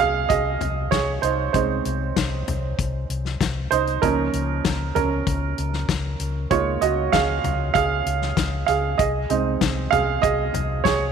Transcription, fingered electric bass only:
0, 0, Header, 1, 2, 480
1, 0, Start_track
1, 0, Key_signature, -5, "major"
1, 0, Tempo, 620476
1, 1194, Time_signature, 4, 2, 24, 8
1, 8602, End_track
2, 0, Start_track
2, 0, Title_t, "Fingered electric bass"
2, 0, Program_c, 0, 33
2, 0, Note_on_c, 0, 36, 89
2, 190, Note_off_c, 0, 36, 0
2, 232, Note_on_c, 0, 36, 89
2, 430, Note_off_c, 0, 36, 0
2, 472, Note_on_c, 0, 36, 84
2, 670, Note_off_c, 0, 36, 0
2, 710, Note_on_c, 0, 36, 90
2, 908, Note_off_c, 0, 36, 0
2, 949, Note_on_c, 0, 36, 87
2, 1148, Note_off_c, 0, 36, 0
2, 1191, Note_on_c, 0, 36, 77
2, 1389, Note_off_c, 0, 36, 0
2, 1434, Note_on_c, 0, 36, 82
2, 1631, Note_off_c, 0, 36, 0
2, 1675, Note_on_c, 0, 36, 83
2, 1872, Note_off_c, 0, 36, 0
2, 1914, Note_on_c, 0, 36, 89
2, 2111, Note_off_c, 0, 36, 0
2, 2155, Note_on_c, 0, 36, 80
2, 2352, Note_off_c, 0, 36, 0
2, 2395, Note_on_c, 0, 36, 67
2, 2592, Note_off_c, 0, 36, 0
2, 2634, Note_on_c, 0, 36, 87
2, 2832, Note_off_c, 0, 36, 0
2, 2874, Note_on_c, 0, 36, 82
2, 3072, Note_off_c, 0, 36, 0
2, 3116, Note_on_c, 0, 37, 80
2, 3313, Note_off_c, 0, 37, 0
2, 3356, Note_on_c, 0, 37, 88
2, 3553, Note_off_c, 0, 37, 0
2, 3598, Note_on_c, 0, 37, 76
2, 3794, Note_off_c, 0, 37, 0
2, 3836, Note_on_c, 0, 37, 82
2, 4033, Note_off_c, 0, 37, 0
2, 4074, Note_on_c, 0, 37, 90
2, 4272, Note_off_c, 0, 37, 0
2, 4320, Note_on_c, 0, 37, 75
2, 4515, Note_off_c, 0, 37, 0
2, 4554, Note_on_c, 0, 37, 89
2, 4752, Note_off_c, 0, 37, 0
2, 4793, Note_on_c, 0, 37, 79
2, 4991, Note_off_c, 0, 37, 0
2, 5035, Note_on_c, 0, 37, 87
2, 5232, Note_off_c, 0, 37, 0
2, 5273, Note_on_c, 0, 37, 80
2, 5471, Note_off_c, 0, 37, 0
2, 5517, Note_on_c, 0, 37, 82
2, 5713, Note_off_c, 0, 37, 0
2, 5754, Note_on_c, 0, 37, 81
2, 5951, Note_off_c, 0, 37, 0
2, 5995, Note_on_c, 0, 37, 84
2, 6192, Note_off_c, 0, 37, 0
2, 6236, Note_on_c, 0, 37, 74
2, 6432, Note_off_c, 0, 37, 0
2, 6473, Note_on_c, 0, 37, 92
2, 6671, Note_off_c, 0, 37, 0
2, 6717, Note_on_c, 0, 37, 81
2, 6913, Note_off_c, 0, 37, 0
2, 6956, Note_on_c, 0, 36, 92
2, 7152, Note_off_c, 0, 36, 0
2, 7195, Note_on_c, 0, 36, 90
2, 7392, Note_off_c, 0, 36, 0
2, 7435, Note_on_c, 0, 36, 84
2, 7632, Note_off_c, 0, 36, 0
2, 7678, Note_on_c, 0, 36, 84
2, 7873, Note_off_c, 0, 36, 0
2, 7916, Note_on_c, 0, 36, 90
2, 8112, Note_off_c, 0, 36, 0
2, 8158, Note_on_c, 0, 36, 80
2, 8353, Note_off_c, 0, 36, 0
2, 8394, Note_on_c, 0, 36, 95
2, 8591, Note_off_c, 0, 36, 0
2, 8602, End_track
0, 0, End_of_file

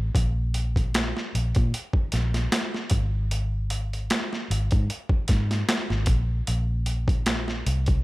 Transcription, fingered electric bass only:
0, 0, Header, 1, 2, 480
1, 0, Start_track
1, 0, Tempo, 789474
1, 90, Time_signature, 4, 2, 24, 8
1, 4885, End_track
2, 0, Start_track
2, 0, Title_t, "Fingered electric bass"
2, 0, Program_c, 0, 33
2, 94, Note_on_c, 0, 34, 84
2, 677, Note_off_c, 0, 34, 0
2, 819, Note_on_c, 0, 34, 69
2, 924, Note_off_c, 0, 34, 0
2, 955, Note_on_c, 0, 46, 80
2, 1041, Note_off_c, 0, 46, 0
2, 1297, Note_on_c, 0, 34, 81
2, 1495, Note_off_c, 0, 34, 0
2, 1775, Note_on_c, 0, 32, 77
2, 2482, Note_off_c, 0, 32, 0
2, 2738, Note_on_c, 0, 32, 78
2, 2843, Note_off_c, 0, 32, 0
2, 2877, Note_on_c, 0, 44, 77
2, 2962, Note_off_c, 0, 44, 0
2, 3223, Note_on_c, 0, 44, 91
2, 3418, Note_off_c, 0, 44, 0
2, 3587, Note_on_c, 0, 32, 85
2, 3676, Note_off_c, 0, 32, 0
2, 3695, Note_on_c, 0, 34, 74
2, 3894, Note_off_c, 0, 34, 0
2, 3941, Note_on_c, 0, 34, 79
2, 4631, Note_off_c, 0, 34, 0
2, 4660, Note_on_c, 0, 36, 77
2, 4856, Note_off_c, 0, 36, 0
2, 4885, End_track
0, 0, End_of_file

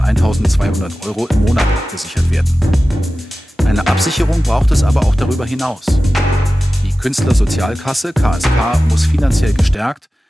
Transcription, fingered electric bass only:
0, 0, Header, 1, 2, 480
1, 0, Start_track
1, 0, Tempo, 571429
1, 377, Time_signature, 4, 2, 24, 8
1, 8187, End_track
2, 0, Start_track
2, 0, Title_t, "Fingered electric bass"
2, 0, Program_c, 0, 33
2, 0, Note_on_c, 0, 35, 82
2, 94, Note_off_c, 0, 35, 0
2, 133, Note_on_c, 0, 28, 87
2, 321, Note_off_c, 0, 28, 0
2, 374, Note_on_c, 0, 28, 96
2, 477, Note_off_c, 0, 28, 0
2, 1234, Note_on_c, 0, 28, 83
2, 1331, Note_off_c, 0, 28, 0
2, 1336, Note_on_c, 0, 32, 85
2, 1438, Note_off_c, 0, 32, 0
2, 1817, Note_on_c, 0, 28, 91
2, 2254, Note_off_c, 0, 28, 0
2, 2295, Note_on_c, 0, 37, 94
2, 2398, Note_off_c, 0, 37, 0
2, 3257, Note_on_c, 0, 42, 96
2, 3359, Note_off_c, 0, 42, 0
2, 3500, Note_on_c, 0, 32, 89
2, 3935, Note_off_c, 0, 32, 0
2, 3976, Note_on_c, 0, 37, 77
2, 4163, Note_off_c, 0, 37, 0
2, 4214, Note_on_c, 0, 30, 91
2, 4317, Note_off_c, 0, 30, 0
2, 5075, Note_on_c, 0, 30, 90
2, 5854, Note_off_c, 0, 30, 0
2, 6137, Note_on_c, 0, 32, 99
2, 6239, Note_off_c, 0, 32, 0
2, 7095, Note_on_c, 0, 35, 100
2, 7198, Note_off_c, 0, 35, 0
2, 7334, Note_on_c, 0, 39, 90
2, 7773, Note_off_c, 0, 39, 0
2, 7813, Note_on_c, 0, 32, 80
2, 8001, Note_off_c, 0, 32, 0
2, 8055, Note_on_c, 0, 28, 90
2, 8157, Note_off_c, 0, 28, 0
2, 8187, End_track
0, 0, End_of_file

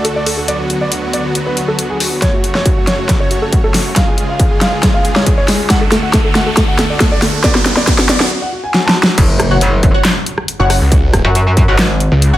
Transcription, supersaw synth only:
0, 0, Header, 1, 2, 480
1, 0, Start_track
1, 0, Key_signature, 3, "minor"
1, 0, Tempo, 434783
1, 532, Time_signature, 4, 2, 24, 8
1, 13665, End_track
2, 0, Start_track
2, 0, Title_t, "Supersaw synth"
2, 0, Program_c, 0, 81
2, 0, Note_on_c, 0, 38, 72
2, 0, Note_on_c, 0, 50, 70
2, 0, Note_on_c, 0, 57, 69
2, 0, Note_on_c, 0, 66, 67
2, 0, Note_on_c, 0, 69, 85
2, 513, Note_off_c, 0, 57, 0
2, 513, Note_off_c, 0, 69, 0
2, 531, Note_on_c, 0, 54, 68
2, 532, Note_on_c, 0, 59, 68
2, 2414, Note_off_c, 0, 38, 0
2, 2414, Note_off_c, 0, 50, 0
2, 2414, Note_off_c, 0, 66, 0
2, 2433, Note_off_c, 0, 54, 0
2, 2433, Note_off_c, 0, 59, 0
2, 2452, Note_on_c, 0, 57, 68
2, 2453, Note_on_c, 0, 42, 77
2, 2453, Note_on_c, 0, 49, 70
2, 2453, Note_on_c, 0, 66, 72
2, 2453, Note_on_c, 0, 73, 86
2, 4353, Note_off_c, 0, 57, 0
2, 4353, Note_off_c, 0, 66, 0
2, 4353, Note_off_c, 0, 73, 0
2, 4354, Note_off_c, 0, 42, 0
2, 4371, Note_on_c, 0, 37, 76
2, 4371, Note_on_c, 0, 68, 82
2, 4372, Note_on_c, 0, 56, 69
2, 4372, Note_on_c, 0, 65, 71
2, 6254, Note_off_c, 0, 49, 0
2, 6272, Note_off_c, 0, 37, 0
2, 6272, Note_off_c, 0, 68, 0
2, 6273, Note_off_c, 0, 56, 0
2, 6273, Note_off_c, 0, 65, 0
2, 6292, Note_on_c, 0, 38, 80
2, 6292, Note_on_c, 0, 50, 72
2, 6292, Note_on_c, 0, 57, 71
2, 6292, Note_on_c, 0, 66, 72
2, 6293, Note_on_c, 0, 69, 85
2, 8193, Note_off_c, 0, 57, 0
2, 8193, Note_off_c, 0, 69, 0
2, 8211, Note_on_c, 0, 54, 71
2, 8211, Note_on_c, 0, 59, 73
2, 9143, Note_off_c, 0, 38, 0
2, 9144, Note_off_c, 0, 50, 0
2, 9144, Note_off_c, 0, 66, 0
2, 9162, Note_off_c, 0, 54, 0
2, 9162, Note_off_c, 0, 59, 0
2, 13665, End_track
0, 0, End_of_file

